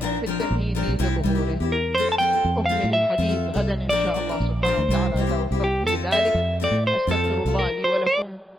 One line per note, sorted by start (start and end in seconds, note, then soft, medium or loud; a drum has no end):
0.01 0.44 A#1 medium
0.01 0.16 F3 medium
0.01 0.17 C4 medium
0.01 0.17 D4 medium
0.01 0.18 A#4 medium
0.26 0.39 F3 medium
0.26 0.39 C4 medium
0.26 0.39 D4 medium
0.26 0.38 A#4 medium
0.40 0.54 C4 soft
0.40 0.54 D4 soft
0.40 0.54 A#4 medium
0.51 0.83 A#1 medium
0.75 0.90 F3 medium
0.75 0.91 C4 medium
0.75 0.91 D4 medium
0.75 0.91 A#4 medium
0.88 0.98 B1 medium
0.99 1.21 C2 medium
0.99 1.14 G3 medium
0.99 1.14 C4 medium
0.99 1.15 E4 medium
0.99 1.15 G4 medium
1.24 1.56 C2 medium
1.24 1.36 G3 medium
1.24 1.36 C4 medium
1.24 1.35 E4 medium
1.24 1.34 G4 medium
1.35 1.51 C4 soft
1.35 1.51 E4 soft
1.35 1.50 G4 medium
1.60 1.96 E2 medium
1.60 1.76 C4 soft
1.60 1.76 E4 soft
1.60 1.75 G4 soft
1.72 1.95 A#4 medium
1.95 2.39 F2 medium
1.95 2.12 F3 medium
1.95 2.12 C4 medium
1.95 2.11 C5 loud
1.99 2.13 F4 medium
1.99 2.13 A4 medium
2.12 2.18 A5 medium
2.18 2.33 F3 medium
2.18 2.33 C4 medium
2.18 2.32 F4 medium
2.18 2.65 G5 medium
2.23 2.32 A4 medium
2.33 2.49 C4 soft
2.33 2.48 F4 soft
2.33 2.48 A4 soft
2.45 2.77 F2 medium
2.66 2.84 F3 soft
2.66 2.85 C4 medium
2.66 2.90 F5 medium
2.70 2.85 F4 medium
2.70 2.85 A4 medium
2.83 3.04 A2 medium
2.93 3.87 E5 loud
3.18 3.51 F2 medium
3.18 3.31 F3 soft
3.18 3.30 C4 soft
3.18 3.29 F4 medium
3.18 3.28 A4 medium
3.29 3.46 C4 soft
3.29 3.45 F4 soft
3.29 3.44 A4 soft
3.54 3.92 C2 medium
3.54 3.70 F4 soft
3.54 3.69 A4 medium
3.54 muted steel-string acoustic guitar stroke soft
3.89 4.34 A#1 medium
3.89 4.06 F3 medium
3.89 4.06 C4 medium
3.89 4.06 D4 medium
3.89 4.07 A#4 medium
3.89 4.63 D5 medium
4.14 4.27 F3 soft
4.14 4.28 C4 soft
4.14 4.28 D4 medium
4.14 4.28 A#4 medium
4.29 4.44 C4 soft
4.29 4.44 D4 soft
4.29 4.43 A#4 soft
4.40 4.72 A#1 medium
4.63 4.79 F3 medium
4.63 4.80 C4 medium
4.63 4.80 D4 medium
4.63 5.33 C5 medium
4.68 4.81 A#4 medium
4.78 4.88 D2 medium
4.89 5.10 C2 medium
4.89 5.05 G3 medium
4.89 5.05 C4 medium
4.89 5.05 E4 medium
4.89 5.05 G4 medium
5.14 5.46 C2 medium
5.14 5.27 G3 soft
5.14 5.28 C4 medium
5.19 5.28 E4 medium
5.19 5.26 G4 medium
5.27 5.42 C4 soft
5.27 5.42 E4 soft
5.27 5.41 G4 soft
5.51 5.86 C2 medium
5.51 5.66 E4 soft
5.51 5.65 G4 soft
5.55 5.67 C4 soft
5.64 5.86 G4 medium
5.86 6.28 F2 medium
5.86 6.02 F3 medium
5.86 6.02 C4 medium
5.86 6.02 F4 medium
5.86 5.93 A4 loud
5.86 6.03 A4 medium
6.11 6.23 F3 medium
6.11 6.24 C4 medium
6.11 6.24 F4 medium
6.11 6.24 A4 medium
6.11 6.57 E5 loud
6.25 6.40 C4 soft
6.25 6.39 F4 soft
6.25 6.38 A4 soft
6.35 6.67 F2 medium
6.60 6.74 F3 medium
6.60 6.75 C4 medium
6.60 6.75 F4 medium
6.60 6.76 A4 medium
6.60 6.87 D5 medium
6.71 6.92 A2 medium
6.87 7.08 C5 medium
7.07 7.40 F2 medium
7.07 7.20 F3 soft
7.07 7.21 C4 soft
7.07 7.20 F4 medium
7.07 7.21 A4 medium
7.07 7.58 A4 medium
7.24 7.37 C4 soft
7.24 7.36 F4 soft
7.45 7.66 C2 medium
7.45 7.61 C4 soft
7.45 7.60 F4 soft
7.45 7.60 A4 soft
7.59 7.83 A#4 medium
7.84 8.06 C5 loud
8.06 8.22 D5 medium